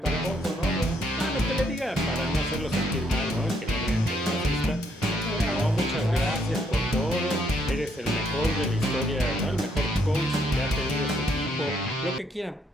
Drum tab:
CC |--------|--------|--------|--------|
RD |xxxxxxxx|xxxxxxxx|xxxxxxxx|xxxxxxx-|
SD |--o---o-|--o---o-|--o---o-|--o---oo|
BD |o--oo--o|o---o---|o--oo--o|o---o---|

CC |x-------|--------|--------|--------|
RD |-xxxxxxx|xxxxxxxx|xxxxxxxx|xxxx----|
SD |--o---o-|--o---o-|--o---o-|--o-----|
BD |o--oo--o|o---o---|o--oo--o|o--o----|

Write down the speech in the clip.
Por tampoco, ¿no? Ya. Ah, no, que le diga para no hacerlo sentir mal, ¿no? Y que no digan que es racista. No, muchas gracias por todo. Eres el mejor de la historia, ¿no? El mejor coach que ha tenido este equipo, lo que quieran.